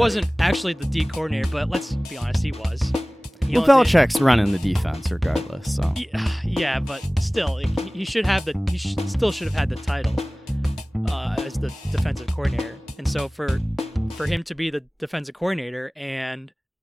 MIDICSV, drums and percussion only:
0, 0, Header, 1, 2, 480
1, 0, Start_track
1, 0, Tempo, 603015
1, 1863, Time_signature, 4, 2, 24, 8
1, 11439, End_track
2, 0, Start_track
2, 0, Title_t, "Drums"
2, 76, Note_on_c, 9, 38, 34
2, 156, Note_off_c, 9, 38, 0
2, 178, Note_on_c, 9, 42, 70
2, 179, Note_on_c, 9, 36, 91
2, 258, Note_off_c, 9, 36, 0
2, 258, Note_off_c, 9, 42, 0
2, 312, Note_on_c, 9, 36, 98
2, 316, Note_on_c, 9, 38, 36
2, 392, Note_off_c, 9, 36, 0
2, 396, Note_off_c, 9, 38, 0
2, 417, Note_on_c, 9, 38, 108
2, 422, Note_on_c, 9, 42, 89
2, 496, Note_off_c, 9, 38, 0
2, 502, Note_off_c, 9, 42, 0
2, 653, Note_on_c, 9, 42, 67
2, 733, Note_off_c, 9, 42, 0
2, 796, Note_on_c, 9, 36, 81
2, 796, Note_on_c, 9, 38, 34
2, 797, Note_on_c, 9, 42, 58
2, 876, Note_off_c, 9, 36, 0
2, 876, Note_off_c, 9, 38, 0
2, 876, Note_off_c, 9, 42, 0
2, 902, Note_on_c, 9, 42, 90
2, 982, Note_off_c, 9, 42, 0
2, 1144, Note_on_c, 9, 36, 87
2, 1146, Note_on_c, 9, 42, 83
2, 1147, Note_on_c, 9, 38, 36
2, 1223, Note_off_c, 9, 36, 0
2, 1225, Note_off_c, 9, 42, 0
2, 1226, Note_off_c, 9, 38, 0
2, 1389, Note_on_c, 9, 38, 114
2, 1389, Note_on_c, 9, 42, 84
2, 1468, Note_off_c, 9, 42, 0
2, 1469, Note_off_c, 9, 38, 0
2, 1631, Note_on_c, 9, 46, 68
2, 1711, Note_off_c, 9, 46, 0
2, 1763, Note_on_c, 9, 42, 54
2, 1842, Note_off_c, 9, 42, 0
2, 1867, Note_on_c, 9, 36, 116
2, 1867, Note_on_c, 9, 42, 84
2, 1946, Note_off_c, 9, 36, 0
2, 1947, Note_off_c, 9, 42, 0
2, 2007, Note_on_c, 9, 38, 33
2, 2087, Note_off_c, 9, 38, 0
2, 2106, Note_on_c, 9, 36, 97
2, 2109, Note_on_c, 9, 42, 74
2, 2186, Note_off_c, 9, 36, 0
2, 2188, Note_off_c, 9, 42, 0
2, 2240, Note_on_c, 9, 36, 88
2, 2246, Note_on_c, 9, 38, 35
2, 2320, Note_off_c, 9, 36, 0
2, 2325, Note_off_c, 9, 38, 0
2, 2344, Note_on_c, 9, 38, 111
2, 2349, Note_on_c, 9, 42, 88
2, 2423, Note_off_c, 9, 38, 0
2, 2429, Note_off_c, 9, 42, 0
2, 2579, Note_on_c, 9, 42, 61
2, 2658, Note_off_c, 9, 42, 0
2, 2721, Note_on_c, 9, 36, 84
2, 2721, Note_on_c, 9, 38, 31
2, 2722, Note_on_c, 9, 42, 52
2, 2800, Note_off_c, 9, 36, 0
2, 2801, Note_off_c, 9, 38, 0
2, 2801, Note_off_c, 9, 42, 0
2, 2826, Note_on_c, 9, 42, 91
2, 2906, Note_off_c, 9, 42, 0
2, 3065, Note_on_c, 9, 36, 88
2, 3065, Note_on_c, 9, 42, 87
2, 3066, Note_on_c, 9, 38, 35
2, 3144, Note_off_c, 9, 36, 0
2, 3145, Note_off_c, 9, 42, 0
2, 3146, Note_off_c, 9, 38, 0
2, 3303, Note_on_c, 9, 38, 116
2, 3303, Note_on_c, 9, 42, 86
2, 3383, Note_off_c, 9, 38, 0
2, 3383, Note_off_c, 9, 42, 0
2, 3437, Note_on_c, 9, 36, 84
2, 3516, Note_off_c, 9, 36, 0
2, 3548, Note_on_c, 9, 38, 41
2, 3548, Note_on_c, 9, 46, 81
2, 3627, Note_off_c, 9, 38, 0
2, 3627, Note_off_c, 9, 46, 0
2, 3681, Note_on_c, 9, 42, 47
2, 3761, Note_off_c, 9, 42, 0
2, 3783, Note_on_c, 9, 42, 92
2, 3785, Note_on_c, 9, 36, 119
2, 3862, Note_off_c, 9, 42, 0
2, 3864, Note_off_c, 9, 36, 0
2, 3923, Note_on_c, 9, 38, 38
2, 4003, Note_off_c, 9, 38, 0
2, 4025, Note_on_c, 9, 36, 88
2, 4025, Note_on_c, 9, 42, 82
2, 4104, Note_off_c, 9, 36, 0
2, 4105, Note_off_c, 9, 42, 0
2, 4159, Note_on_c, 9, 36, 92
2, 4161, Note_on_c, 9, 38, 33
2, 4238, Note_off_c, 9, 36, 0
2, 4241, Note_off_c, 9, 38, 0
2, 4262, Note_on_c, 9, 38, 122
2, 4268, Note_on_c, 9, 42, 94
2, 4342, Note_off_c, 9, 38, 0
2, 4347, Note_off_c, 9, 42, 0
2, 4495, Note_on_c, 9, 42, 62
2, 4575, Note_off_c, 9, 42, 0
2, 4635, Note_on_c, 9, 38, 31
2, 4636, Note_on_c, 9, 42, 54
2, 4638, Note_on_c, 9, 36, 81
2, 4715, Note_off_c, 9, 38, 0
2, 4715, Note_off_c, 9, 42, 0
2, 4717, Note_off_c, 9, 36, 0
2, 4743, Note_on_c, 9, 42, 87
2, 4823, Note_off_c, 9, 42, 0
2, 4984, Note_on_c, 9, 36, 96
2, 4986, Note_on_c, 9, 42, 80
2, 4987, Note_on_c, 9, 38, 36
2, 5064, Note_off_c, 9, 36, 0
2, 5066, Note_off_c, 9, 38, 0
2, 5066, Note_off_c, 9, 42, 0
2, 5225, Note_on_c, 9, 42, 91
2, 5226, Note_on_c, 9, 38, 111
2, 5305, Note_off_c, 9, 38, 0
2, 5305, Note_off_c, 9, 42, 0
2, 5467, Note_on_c, 9, 46, 72
2, 5547, Note_off_c, 9, 46, 0
2, 5602, Note_on_c, 9, 42, 48
2, 5681, Note_off_c, 9, 42, 0
2, 5705, Note_on_c, 9, 36, 118
2, 5705, Note_on_c, 9, 42, 90
2, 5784, Note_off_c, 9, 42, 0
2, 5785, Note_off_c, 9, 36, 0
2, 5846, Note_on_c, 9, 38, 35
2, 5925, Note_off_c, 9, 38, 0
2, 5946, Note_on_c, 9, 36, 92
2, 5950, Note_on_c, 9, 42, 73
2, 6026, Note_off_c, 9, 36, 0
2, 6030, Note_off_c, 9, 42, 0
2, 6081, Note_on_c, 9, 36, 86
2, 6088, Note_on_c, 9, 38, 34
2, 6161, Note_off_c, 9, 36, 0
2, 6168, Note_off_c, 9, 38, 0
2, 6188, Note_on_c, 9, 38, 112
2, 6194, Note_on_c, 9, 42, 81
2, 6268, Note_off_c, 9, 38, 0
2, 6273, Note_off_c, 9, 42, 0
2, 6423, Note_on_c, 9, 42, 73
2, 6503, Note_off_c, 9, 42, 0
2, 6562, Note_on_c, 9, 36, 87
2, 6566, Note_on_c, 9, 38, 33
2, 6567, Note_on_c, 9, 42, 54
2, 6641, Note_off_c, 9, 36, 0
2, 6646, Note_off_c, 9, 38, 0
2, 6646, Note_off_c, 9, 42, 0
2, 6670, Note_on_c, 9, 42, 94
2, 6750, Note_off_c, 9, 42, 0
2, 6905, Note_on_c, 9, 36, 101
2, 6910, Note_on_c, 9, 42, 82
2, 6985, Note_off_c, 9, 36, 0
2, 6990, Note_off_c, 9, 42, 0
2, 7148, Note_on_c, 9, 42, 97
2, 7149, Note_on_c, 9, 38, 108
2, 7228, Note_off_c, 9, 38, 0
2, 7228, Note_off_c, 9, 42, 0
2, 7279, Note_on_c, 9, 36, 71
2, 7359, Note_off_c, 9, 36, 0
2, 7395, Note_on_c, 9, 38, 36
2, 7395, Note_on_c, 9, 46, 67
2, 7475, Note_off_c, 9, 38, 0
2, 7475, Note_off_c, 9, 46, 0
2, 7624, Note_on_c, 9, 36, 107
2, 7627, Note_on_c, 9, 42, 88
2, 7704, Note_off_c, 9, 36, 0
2, 7707, Note_off_c, 9, 42, 0
2, 7763, Note_on_c, 9, 38, 34
2, 7843, Note_off_c, 9, 38, 0
2, 7861, Note_on_c, 9, 36, 92
2, 7864, Note_on_c, 9, 42, 79
2, 7941, Note_off_c, 9, 36, 0
2, 7943, Note_off_c, 9, 42, 0
2, 7994, Note_on_c, 9, 36, 94
2, 7999, Note_on_c, 9, 38, 33
2, 8074, Note_off_c, 9, 36, 0
2, 8079, Note_off_c, 9, 38, 0
2, 8101, Note_on_c, 9, 38, 106
2, 8107, Note_on_c, 9, 42, 89
2, 8181, Note_off_c, 9, 38, 0
2, 8186, Note_off_c, 9, 42, 0
2, 8334, Note_on_c, 9, 42, 59
2, 8414, Note_off_c, 9, 42, 0
2, 8474, Note_on_c, 9, 36, 82
2, 8475, Note_on_c, 9, 38, 36
2, 8476, Note_on_c, 9, 42, 59
2, 8553, Note_off_c, 9, 36, 0
2, 8555, Note_off_c, 9, 38, 0
2, 8555, Note_off_c, 9, 42, 0
2, 8578, Note_on_c, 9, 42, 94
2, 8657, Note_off_c, 9, 42, 0
2, 8816, Note_on_c, 9, 36, 87
2, 8817, Note_on_c, 9, 42, 87
2, 8818, Note_on_c, 9, 38, 35
2, 8896, Note_off_c, 9, 36, 0
2, 8897, Note_off_c, 9, 42, 0
2, 8898, Note_off_c, 9, 38, 0
2, 9056, Note_on_c, 9, 38, 123
2, 9056, Note_on_c, 9, 42, 82
2, 9135, Note_off_c, 9, 42, 0
2, 9136, Note_off_c, 9, 38, 0
2, 9302, Note_on_c, 9, 46, 73
2, 9381, Note_off_c, 9, 46, 0
2, 9536, Note_on_c, 9, 36, 120
2, 9538, Note_on_c, 9, 42, 91
2, 9615, Note_off_c, 9, 36, 0
2, 9618, Note_off_c, 9, 42, 0
2, 9677, Note_on_c, 9, 38, 36
2, 9756, Note_off_c, 9, 38, 0
2, 9777, Note_on_c, 9, 36, 84
2, 9780, Note_on_c, 9, 42, 74
2, 9857, Note_off_c, 9, 36, 0
2, 9859, Note_off_c, 9, 42, 0
2, 9910, Note_on_c, 9, 36, 82
2, 9914, Note_on_c, 9, 38, 34
2, 9989, Note_off_c, 9, 36, 0
2, 9994, Note_off_c, 9, 38, 0
2, 10018, Note_on_c, 9, 38, 118
2, 10024, Note_on_c, 9, 42, 83
2, 10098, Note_off_c, 9, 38, 0
2, 10103, Note_off_c, 9, 42, 0
2, 10252, Note_on_c, 9, 42, 65
2, 10332, Note_off_c, 9, 42, 0
2, 10392, Note_on_c, 9, 36, 84
2, 10393, Note_on_c, 9, 38, 33
2, 10393, Note_on_c, 9, 42, 52
2, 10471, Note_off_c, 9, 36, 0
2, 10473, Note_off_c, 9, 38, 0
2, 10473, Note_off_c, 9, 42, 0
2, 10494, Note_on_c, 9, 42, 98
2, 10574, Note_off_c, 9, 42, 0
2, 10734, Note_on_c, 9, 36, 88
2, 10735, Note_on_c, 9, 42, 79
2, 10736, Note_on_c, 9, 38, 36
2, 10813, Note_off_c, 9, 36, 0
2, 10815, Note_off_c, 9, 42, 0
2, 10816, Note_off_c, 9, 38, 0
2, 10973, Note_on_c, 9, 38, 115
2, 10973, Note_on_c, 9, 42, 88
2, 11053, Note_off_c, 9, 38, 0
2, 11053, Note_off_c, 9, 42, 0
2, 11110, Note_on_c, 9, 36, 75
2, 11190, Note_off_c, 9, 36, 0
2, 11224, Note_on_c, 9, 38, 42
2, 11224, Note_on_c, 9, 46, 72
2, 11303, Note_off_c, 9, 38, 0
2, 11304, Note_off_c, 9, 46, 0
2, 11357, Note_on_c, 9, 42, 51
2, 11437, Note_off_c, 9, 42, 0
2, 11439, End_track
0, 0, End_of_file